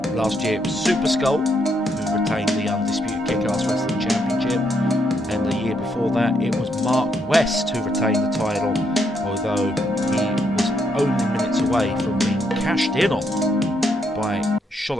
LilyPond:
<<
  \new Staff \with { instrumentName = "Kalimba" } { \time 4/4 \key aes \lydian \tempo 4 = 148 c''4 ees''4 f''8 ees''8 r4 | ees''4 f''4 ees''8 f''4. | c''4 ees''4 f''8 ees''8 r4 | ees''4 c''4 r2 |
c''4 ees''4 f''8 ees''8 r4 | ees''4 f''4 ees''8 f''4. | c''4 ees''4 f''8 ees''8 r4 | ees''4 c''4 r2 |
c''4 ees''4 f''8 ees''8 r4 | }
  \new Staff \with { instrumentName = "Analog synth pad" } { \time 4/4 \key aes \lydian << { ees'1~ | ees'1~ | ees'1~ | ees'1 |
ees'1~ | ees'1~ | ees'1~ | ees'1~ |
ees'1 | } \\ { <aes c'>1~ | <aes c'>1 | <c g bes c'>1~ | <c g bes c'>1 |
<aes c'>1~ | <aes c'>1 | <c g bes c'>1~ | <c g bes c'>1 |
<aes c'>1 | } >> }
  \new Staff \with { instrumentName = "808-style bass" } { \clef bass \time 4/4 \key aes \lydian aes,,4. aes,,2~ aes,,8~ | aes,,8 aes,,4 aes,,2~ aes,,8 | c,4 r8 c,2~ c,8~ | c,8 ees,4 c,8 r2 |
aes,,4. aes,,2~ aes,,8~ | aes,,8 aes,,4 aes,,2~ aes,,8 | c,4 r8 c,2~ c,8~ | c,8 ees,4 c,2~ c,8 |
aes,,4. aes,,2~ aes,,8 | }
  \new DrumStaff \with { instrumentName = "Drums" } \drummode { \time 4/4 <hh bd>8 hh32 hh32 hh32 hh32 hh8 <hh bd>8 <hh sn>8 hh8 hh8 hh8 | hh8 <hh bd>32 hh32 hh32 hh32 hh8 <hh bd>8 <hh sn>8 hh8 hh8 hh8 | <hh bd>8 hh32 hh32 hh32 hh32 hh8 <hh bd>8 <hh sn>8 hh8 hh8 hh8 | \tuplet 3/2 { hh16 r16 r16 <hh bd>16 hh16 hh16 } hh8 <hh bd>8 r4 r4 |
<hh bd>8 hh32 hh32 hh32 hh32 hh8 <hh bd>8 <hh sn>8 hh8 hh8 hh8 | hh8 <hh bd>32 hh32 hh32 hh32 hh8 <hh bd>8 <hh sn>8 hh8 hh8 hh8 | <hh bd>8 hh32 hh32 hh32 hh32 hh8 <hh bd>8 <hh sn>8 hh8 hh8 hh8 | \tuplet 3/2 { hh16 r16 r16 <hh bd>16 hh16 hh16 } hh8 <hh bd>8 <hh sn>8 hh16 ss16 hh8 hh8 |
<hh bd>8 hh32 hh32 hh32 hh32 hh8 <hh bd>8 <hh sn>8 hh8 hh8 hh8 | }
>>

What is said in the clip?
last year it was Super Skull who retained the undisputed Kick-Ass Wrestling Championship, and the year before that it was Mark West who retained the title, although he was only minutes away from being cashed in on by Shot